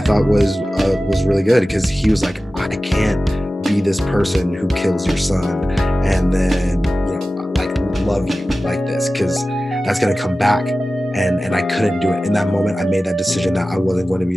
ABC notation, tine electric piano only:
X:1
M:4/4
L:1/16
Q:"Swing 16ths" 1/4=84
K:F#mix
V:1 name="Tine electric piano"
[F,CEGAe]3 [F,CEG=A^Ae]6- [F,CEG=A^Ae] z4 [F,CEGAd]2 | [F,CEGAd]4- [F,CEGAd] z [F,CEGAc]4 [F,CEGAe]4 [F,CEGAf]2 | [F,CEGAd]4- [F,CEGAd] z [F,CEGAd]4 [F,CEGA=d^d]4- [F,CEGA=d^d] z | [B,,B,CGd]3 [B,,B,CGB]6 z [B,,B,CGA]4- [B,,B,CGA] z |
[=F,=C=G_A_e]3 [F,CGAe]4- [F,CGAe] z2 [^A,,^E,^B,G^G=d]4- [A,,E,B,=G^Gd] z |]